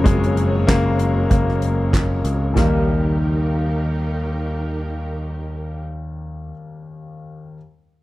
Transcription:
Already playing: F2 F#2 G#2 A#2 C#3 D#3 F3 F#3 A#3 F#4 A#4 C#5
0.04 F#1 C#3 F#3 G#3 A#3, kick, closed hi-hat
0.24 closed hi-hat
0.37 closed hi-hat
0.67 F#1 C#3 A#3, kick, snare, clap, closed hi-hat
0.99 closed hi-hat
1.30 F#1 C#3 A#3, kick, closed hi-hat
1.48 snare
1.62 closed hi-hat
1.93 kick, snare, clap, closed hi-hat
2.24 C#2, closed hi-hat
2.54 D#2 D#3 G3 A#3 D#4 G4 A#4, snare, floor tom, crash
2.58 A#4

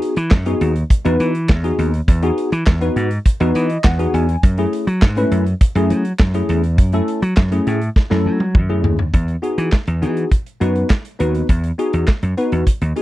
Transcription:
Already playing: B3 D#4 F#4 G#4
0.02 closed hi-hat
0.16 E3, closed hi-hat
0.31 F#2, kick, snare, clap
0.46 B3 D#4 F#4 G#4, closed hi-hat
0.61 D#2, closed hi-hat
0.76 closed hi-hat
0.90 kick, closed hi-hat
1.04 E2 B3 D#4 F#4 B4, closed hi-hat
1.20 E3, closed hi-hat
1.35 closed hi-hat
1.49 E2, kick, snare, clap
1.63 B3 D#4 F#4 G#4, closed hi-hat
1.79 D#2, closed hi-hat
1.94 closed hi-hat
2.08 E2, kick, closed hi-hat
2.23 B3 D#4 F#4 G#4, closed hi-hat
2.38 closed hi-hat
2.52 E3, closed hi-hat
2.66 E2, kick, snare, clap
2.81 B3 D#4 F#4 B4, closed hi-hat
2.96 G#2, closed hi-hat
3.11 closed hi-hat
3.26 kick, closed hi-hat
3.40 E2 B3 D#4 F#4 B4, closed hi-hat
3.55 E3 D#5, closed hi-hat
3.70 closed hi-hat
3.84 E2 F#5, kick, snare, clap
3.99 B3 D#4 F#4 G#4, closed hi-hat
4.14 E2 G#5, closed hi-hat
4.29 closed hi-hat
4.43 F#2, kick, closed hi-hat
4.58 A3 C#4 E4 G#4, closed hi-hat
4.73 closed hi-hat
4.87 F#3, closed hi-hat
5.02 G#2, kick, snare, clap
5.17 A3 C#4 E4 B4, closed hi-hat
5.31 F#2, closed hi-hat
5.46 closed hi-hat
5.61 kick, closed hi-hat
5.75 F#2 A3 C#4 E4 G#4, closed hi-hat
5.90 F#3, closed hi-hat
6.05 closed hi-hat
6.19 F#2, kick, snare, clap
6.34 A3 C#4 E4 G#4, closed hi-hat
6.49 E2, closed hi-hat
6.64 closed hi-hat
6.78 F#2, kick, closed hi-hat
6.92 A3 C#4 E4 A4, closed hi-hat
7.08 closed hi-hat
7.22 F#3, closed hi-hat
7.37 F#2, kick, snare, clap
7.52 A3 C#4 E4 G#4, closed hi-hat
7.67 A2, closed hi-hat
7.82 closed hi-hat
7.96 kick, snare
8.10 F#2 A3 C#4 E4 A4, snare
8.26 F#3
8.40 high tom
8.55 F#2, kick, mid tom
8.69 A3 C#4 E4 G#4
8.84 D#2, floor tom
8.99 floor tom
9.14 E2, kick, closed hi-hat
9.28 closed hi-hat
9.42 B3 D#4 F#4 G#4, closed hi-hat
9.58 E3, closed hi-hat
9.72 kick, snare, clap
9.87 E2, closed hi-hat
10.02 E3 B3 D#4 F#4 G#4, closed hi-hat
10.17 closed hi-hat
10.31 kick, closed hi-hat
10.46 closed hi-hat
10.61 F#2 B3 D#4 F#4 B4, closed hi-hat
10.76 closed hi-hat
10.90 kick, snare, clap
11.05 closed hi-hat
11.19 D#2 B3 D#4 F#4 B4, closed hi-hat
11.35 closed hi-hat
11.49 E2, kick, closed hi-hat
11.64 closed hi-hat
11.78 B3 D#4 F#4 G#4, closed hi-hat
11.93 E2, closed hi-hat
12.08 kick, snare, clap
12.23 F#2, closed hi-hat
12.37 B3 D#4 F#4 B4, closed hi-hat
12.52 E2, closed hi-hat
12.67 kick, closed hi-hat
12.81 D#2, closed hi-hat
12.96 B3 D#4 F#4 G#4, closed hi-hat

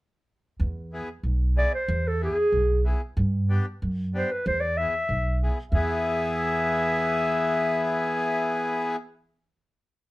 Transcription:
0.60 E2
0.93 B3 E4 G#4
1.23 B1
1.56 B3 E4 G#4 D5
1.74 C5
1.88 E2
2.08 A4
2.21 B3 E4 G#4
2.52 B1
2.84 B3 E4 G#4
3.17 G2
3.49 B3 D4 G4
3.82 F#2
4.14 B3 D4 G4 C5
4.32 B4
4.46 E2 C5
4.60 D5
4.77 B3 E4 G#4 E5
5.09 B1
5.43 B3 E4 G#4
5.71 E2 B3 E4 G#4 E5

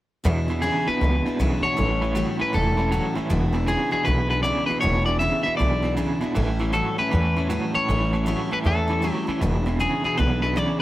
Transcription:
0.24 E2 B2 E3 G#3 D4 E4
0.48 E2 B2 E3 G#3 D4 E4
0.62 E2 B2 C#3 E3 G#3 D4 E4 G#4
0.87 E2 B2 E3 G#3 D4 E4 B4, muted upright bass stroke
1.01 C#2 E2 B2 E3 G#3 D4 E4
1.26 E2 B2 E3 G#3 D4 E4, muted upright bass stroke
1.39 B1 E2 B2 C#3 E3 G#3 D4 E4
1.63 E2 B2 E3 G#3 D4 E4 C#5, muted upright bass stroke
1.77 A1 A2 E3 G3 C#4 E4
2.01 A2 E3 G3 C#4 E4
2.14 A2 E3 F#3 G3 C#4 E4
2.39 A2 E3 G3 C#4 E4 B4, muted upright bass stroke
2.52 E1 A2 E3 G3 C#4 E4 A4
2.77 A2 E3 G3 C#4 E4
2.91 A2 E3 F#3 G3 C#4 E4
3.15 A2 E3 G3 C#4 E4, muted upright bass stroke
3.29 E1 E2 B2 E3 G#3 D4 E4
3.53 E2 B2 E3 G#3 D4 E4
3.66 E2 B2 C#3 E3 G#3 D4 E4 G#4
3.91 E2 B2 E3 G#3 D4 E4 G#4, muted upright bass stroke
4.04 B1 E2 B2 E3 G#3 D4 E4 B4
4.29 E2 B2 E3 G#3 D4 E4 B4
4.43 E2 B2 C#3 E3 G#3 D4 E4 D5
4.66 E2 B2 D4 E4 B4
4.70 E3 G#3, muted upright bass stroke
4.81 E1 E2 B2 E3 G#3 D4 E4 C#5
5.06 E2 B2 E3 G#3 D4 E4 D5
5.19 E2 B2 C#3 E3 G#3 D4 E4 E5
5.43 E2 B2 G#3 D4 E4 E5, muted upright bass stroke
5.47 E3
5.57 B1 E2 B2 E3 G#3 D4 D5
5.61 E4
5.82 E2 B2 E3 G#3 D4 E4
5.97 E2 B2 C#3 E3 G#3 D4 E4
6.21 E2 B2 E3 G#3 D4 E4, muted upright bass stroke
6.34 A1 A2 E3 G3 C#4 E4
6.59 A2 E3 G3 C#4 E4
6.73 A2 E3 F#3 G3 C#4 E4 A4
6.98 A2 E3 G3 C#4 E4 B4, muted upright bass stroke
7.10 E2 A2 E3 G3 C#4
7.15 E4
7.36 A2 E3 G3 C#4 E4
7.49 A2 E3 F#3 G3 C#4 E4
7.74 A2 E3 G3 C#4 E4 C#5, muted upright bass stroke
7.88 A1 A2 E3 G3 C#4 E4
8.13 A2 E3 G3 C#4 E4
8.26 A2 E3 F#3 G3 C#4 E4
8.51 A2 E3 G3 C#4 E4 B4, muted upright bass stroke
8.64 E2 A2 E3 G3 C#4 E4 A4
8.88 A2 E3 G3 C#4 E4
9.02 A2 E3 F#3 G3 C#4 E4
9.11 G4
9.27 A2 E3 G3 C#4 E4, muted upright bass stroke
9.41 E1 E2 B2 E3 G#3 D4 E4
9.66 E2 B2 E3 G#3 D4 E4
9.80 E2 B2 C#3 E3 G#3 D4 E4 G#4
10.04 E2 B2 E3 G#3 D4 E4 G#4, muted upright bass stroke
10.17 B1 E2 B2 E3 G#3 D4 E4 B4
10.42 E2 B2 E3 G#3 D4 E4 B4
10.56 E2 B2 C#3 E3 G#3 D4 E4 D5

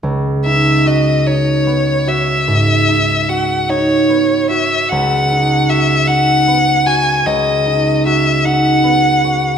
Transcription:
0.03 C#2
0.45 D#4 E5
0.86 F#4 D#5
1.27 D#4 C#5
1.67 B3
2.07 F#4 E5
2.48 G#2
2.89 D#4
3.29 F#4 F#5
3.69 D#4 C#5
4.10 B3
4.50 F#4 E5
4.89 C#2 F#5
5.31 D#4
5.69 F#4 E5
6.07 D#4 F#5
6.48 B3
6.86 F#4 G#5
7.26 C#2 D#5
7.66 D#4
8.06 F#4 E5
8.45 D#4 F#5
8.84 B3
9.25 F#4

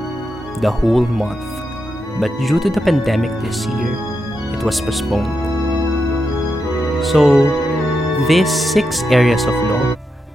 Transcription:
Already playing: B1 B2 C#4 D#4 F#4 F#5 G#5 C#6 F#6
0.41 G#4 G#5 G#6
0.60 F#4 F#5 F#6
0.81 E4 E5 E6
1.00 C#4 C#5 C#6
1.19 D#4 D#5 F#5 C#6 D#6
2.02 A1 A2 G#3 C#4 E4 B4 A5 B5 C#6 B6
2.43 G#5
2.79 E4 C#5 F#5 A5 C#6 A6
3.39 F#4 F#5 F#6
3.58 E4 G#4 E5 G#5 C#6 G#6
3.96 D#5
4.34 C#2 C#3 B3 E4 F#4 C#5 F#5 C#6 F#6
4.54 E4 E5 E6
4.73 D#4 D#5 D#6
4.92 F#4 F#5 F#6
5.10 E4 E5 G#5 C#6 E6
5.88 F#5
6.24 G#4 E5 G#5 G#6
6.62 D#2 D#3 D#4 F#4 B4 D#5 B5 C#6 B6
6.83 C#4 D#4
7.02 D#4 F#4 F#5
7.21 C#4 D#4
7.40 D#2 D#3 D#4 F#4 G#5
7.60 C#4 D#4
7.76 D#4 F#4 A4 A5 A6
7.81 F#5
7.98 C#4 D#4
8.17 D#2 D#3 D#4 F#4 B5
8.37 C#4 D#4
8.56 D#4 F#4 A5
8.75 C#4 D#4
8.94 B1 B2 B3 D#4 F#4 B4 G#5 B5 C#6 B6
9.15 C#4 D#4
9.34 B3 F#4
9.55 C#4 D#4
9.73 B1 B2 B3 F#4 F#5
9.92 C#4 D#4

